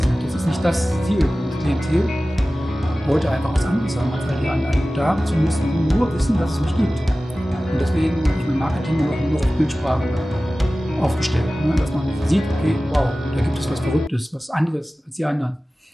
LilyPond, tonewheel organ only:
\new Staff \with { instrumentName = "Tonewheel organ" } { \time 4/4 \key b \major \tempo 4 = 102 << { <b' cis''>1 | dis''1 | b'1 | b'1 |
cis''1~ | cis''1 | } \\ { <dis' fis'>1 | <e' gis'>1~ | <e' gis'>1 | <dis' fis'>1~ |
<dis' fis'>1 | <e' gis'>1 | } >> }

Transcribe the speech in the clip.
sind. Das ist nicht das Ziel. Das Klientel wollte einfach was anderes haben als all die anderen. Und dazu mussten du nur wissen, dass es mich gibt. Und deswegen habe ich mein Marketing dann auch nur noch auf Bildsprache aufgestellt, ne? dass man sieht, okay, wow, da gibt es was Verrücktes, was anderes als die anderen.